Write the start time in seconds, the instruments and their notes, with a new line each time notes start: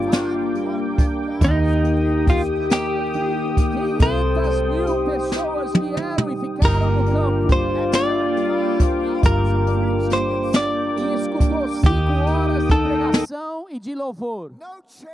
Already playing: fingered electric bass G1, grand piano G3 D4, analog synth pad A#3 G5 D6, french horn section F4
0.11 grand piano D4, snare, closed hi-hat
0.54 grand piano G3, closed hi-hat
0.98 grand piano D4, kick, closed hi-hat
1.39 fingered electric bass D#2, grand piano D#3, french horn section G4, analog synth pad D#6, kick, closed hi-hat
1.44 clean electric guitar D#4
1.83 grand piano A#3, closed hi-hat
2.26 grand piano D#3, clean electric guitar F4, kick, closed hi-hat
2.70 grand piano A#3, clean electric guitar G4, snare, closed hi-hat
3.14 grand piano D#3, closed hi-hat
3.56 grand piano A#3, kick, closed hi-hat
3.98 fingered electric bass C2, grand piano C3, french horn section A4, analog synth pad C5, kick, closed hi-hat
4.03 clean electric guitar C5
4.44 grand piano G3, closed hi-hat
4.86 grand piano D#4, french horn section G4, closed hi-hat
5.30 grand piano G4, snare
5.74 grand piano D#4, high tom
5.97 mid tom
6.18 grand piano G3, mid tom
6.61 fingered electric bass G1, grand piano G3, analog synth pad A#3 D6, french horn section F4, kick, crash
6.65 clean electric guitar A#4
7.06 grand piano D4, closed hi-hat
7.49 grand piano G3, clean electric guitar C5, kick, closed hi-hat
7.92 grand piano D4, clean electric guitar D5, snare, closed hi-hat
8.36 grand piano G3, closed hi-hat
8.79 grand piano D4, kick, closed hi-hat
8.86 clean electric guitar C5
9.23 fingered electric bass G1, grand piano G3, clean electric guitar A#4, kick, closed hi-hat
9.67 grand piano D4, closed hi-hat
10.10 grand piano G3, clean electric guitar C5, snare, closed hi-hat
10.53 grand piano D4, clean electric guitar D5, snare, closed hi-hat
10.97 grand piano G3, closed hi-hat
11.40 grand piano D4, kick, closed hi-hat
11.83 fingered electric bass D#2, grand piano D#3, french horn section D#4, clean electric guitar G4, analog synth pad G5 D#6, kick, closed hi-hat
12.27 grand piano A#3, closed hi-hat
12.69 grand piano D#3, clean electric guitar A4, kick, closed hi-hat
13.12 grand piano A#3, snare, closed hi-hat